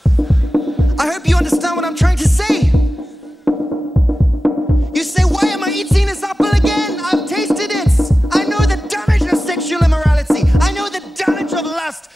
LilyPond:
\new DrumStaff \with { instrumentName = "Drums" } \drummode { \time 4/4 \tempo 4 = 123 <hh bd>16 sn16 <hh bd>8 <hh sn>16 sn16 <hh bd>8 hh8 <hh bd>16 sn16 <hh sn>16 hh16 hh8 | <hh bd>8 <hh bd>8 <hh sn>16 bd16 <hh bd>8 hh8 hh8 <hh sn>16 sn16 <hh sn>8 | <hh bd>16 sn16 <hh bd>8 <hh sn>16 sn16 <hh bd>8 hh8 <hh bd>16 sn16 <hh sn>16 hh16 hh8 | <hh bd>8 hh8 <hh sn>16 bd16 <hh sn>16 sn16 hh8 <hh sn>16 hh16 hh16 <hh sn>16 hh16 hh16 |
<hh bd>16 sn16 <hh bd>8 <hh sn>16 sn16 <hh bd>8 hh8 <hh bd>16 sn16 <hh sn>16 hh16 hh8 | <hh bd>8 <hh bd>8 <hh sn>16 bd16 <hh bd>8 hh8 hh8 <hh sn>16 sn16 <hh sn>8 | }